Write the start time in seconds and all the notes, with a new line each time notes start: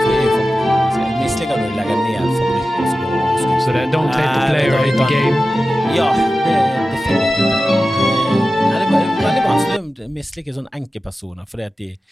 Already playing: A4 A5
0.02 C2 A#3 E4 G4
0.31 C2 A#3 E4
0.61 C2 A#3 E4 G4 G5
0.91 D2 A3 F4 F5
1.22 D2 A3 F4 G4
1.53 D2 A3 F4 A4
1.83 D2 A3 D4 F4 A#4 A#5
2.14 C2 C4 F4 A#4 A#5
2.45 C2 C4 F4
2.76 C2 C4 F4 A4 A5
3.07 C2 C4 F4
3.38 C2 C4 E4
3.69 C2 C4 E4
4.01 C2 C4 E4
4.31 C2 C4 E4
4.61 F1 A3 F4 C5 C6
4.92 F1 A3 F4
5.22 F1 A3 F4 A4 A5
5.52 F1 A3 F4 A#4 A#5
5.68 A4 A5
5.82 G1 A#3 E4 G4 G5
6.14 G1 A#3 E4 A#4
6.45 G1 A#3 E4
6.74 G1 A#3 E4 E5
6.92 A#4 A#5
7.06 A1 G3 C#4 A4 E5 E6
7.37 A1 G3 C#4 G4
7.66 A1 G3 C#4 E4 C#5 C#6
7.75 A#5
7.81 C#6
7.97 A1 G3 C#4
8.27 A1 G3 C#4 A4 A5
8.58 A1 G3 C#4
8.87 A1 G3 C#4 E4
9.17 A1 G3 C#4 G4 A4 G5
9.47 A#1 F3 D4 G4 A#4 A#5